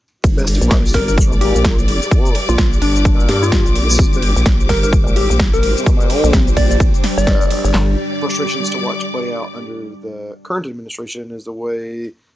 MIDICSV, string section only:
0, 0, Header, 1, 2, 480
1, 0, Start_track
1, 0, Key_signature, -2, "minor"
1, 0, Tempo, 468750
1, 245, Time_signature, 4, 2, 24, 8
1, 11009, End_track
2, 0, Start_track
2, 0, Title_t, "String section"
2, 0, Program_c, 0, 48
2, 246, Note_on_c, 0, 55, 75
2, 477, Note_on_c, 0, 74, 89
2, 575, Note_on_c, 0, 67, 84
2, 798, Note_on_c, 0, 86, 81
2, 4705, Note_on_c, 0, 72, 93
2, 4831, Note_off_c, 0, 74, 0
2, 7912, Note_off_c, 0, 55, 0
2, 7925, Note_off_c, 0, 67, 0
2, 7925, Note_off_c, 0, 72, 0
2, 7925, Note_off_c, 0, 86, 0
2, 7925, Note_on_c, 0, 55, 79
2, 8012, Note_on_c, 0, 67, 74
2, 8087, Note_on_c, 0, 74, 74
2, 8145, Note_on_c, 0, 86, 74
2, 9803, Note_off_c, 0, 74, 0
2, 9803, Note_off_c, 0, 86, 0
2, 9804, Note_off_c, 0, 55, 0
2, 9804, Note_off_c, 0, 67, 0
2, 11009, End_track
0, 0, End_of_file